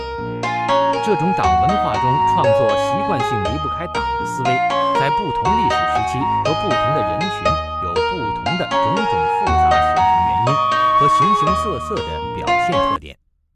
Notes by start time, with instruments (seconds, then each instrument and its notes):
Already playing: upright bass C2, cuban tres A#4
0.18 upright bass A#1
0.43 cuban tres F4, flute G#5
0.68 cuban tres C#4, flute A#5
0.93 cuban tres A#4, flute G#5
1.43 upright bass D#2, cuban tres F#4, flute F#5
1.69 cuban tres D#4
1.94 cuban tres F#4, flute A#5
2.19 upright bass G#1
2.44 cuban tres C#5, flute G#5
2.69 cuban tres C#4
3.20 cuban tres G#4
3.45 upright bass D#2, cuban tres D#5
3.95 upright bass C2, cuban tres A#4
4.20 upright bass A#1
4.45 cuban tres F4, flute F5
4.70 cuban tres C#4, flute C6
4.95 cuban tres A#4, flute A#5
5.45 upright bass D#2, cuban tres F#4, flute A#5
5.70 cuban tres D#4, flute F#5
5.95 cuban tres F#4, flute G#5
6.20 upright bass G#1, flute A#5
6.45 cuban tres D#5, flute G#5
6.71 cuban tres D#4
7.21 cuban tres G#4
7.45 upright bass D#2, cuban tres D#5
7.96 cuban tres A#4
8.22 upright bass A#1
8.46 cuban tres F4, flute G#5
8.71 cuban tres C#4, flute A#5
8.96 cuban tres A#4, flute G#5
9.46 upright bass D#2, cuban tres F#4, flute F#5
9.71 cuban tres D#4
9.96 cuban tres F#4, flute A#5
10.22 upright bass G#1
10.47 cuban tres D#5, flute C#6
10.72 cuban tres D#4
11.22 cuban tres G#4
11.47 upright bass D#2, cuban tres D#5
11.97 cuban tres A#4
12.22 upright bass A#1
12.47 cuban tres F4, flute F5
12.72 cuban tres C#4, flute C6